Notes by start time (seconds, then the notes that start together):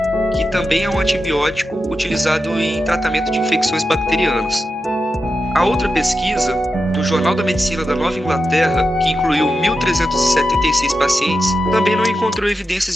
Already playing: F#2 A3 F#4 G#4 C#5 E5
0.12 A3 F#4 G#4 C#5
0.52 C#2 C#5
0.91 A3 F#4 G#4 C#5
1.71 A3 F#4 G#4 C#5
2.10 D2 D5
2.49 A3 F#4 B4 E5
2.87 F#5
3.26 A3 F#4 B4 E5
3.66 A2 G#5
4.06 A3 F#4 B4 E5
4.84 A3 F#4 B4 E5 A5
5.21 B1 G#5
5.59 B3 F#4 B4 D5
5.96 F#5
6.35 B3 F#4 B4 D5
6.73 F#2 D5
7.13 B3 F#4 B4 D5
7.87 B3 F#4 B4 D5
8.23 E2 F#5
8.63 B3 F#4 G#4 C#5
9.37 B3 F#4 G#4 C#5 G#5
9.76 B2 B5
10.13 B3 F#4 G#4 C#5
10.89 B3 F#4 G#4 C#5 C#6
11.26 F#2 B5
11.65 D#4 F#4 A4 C#5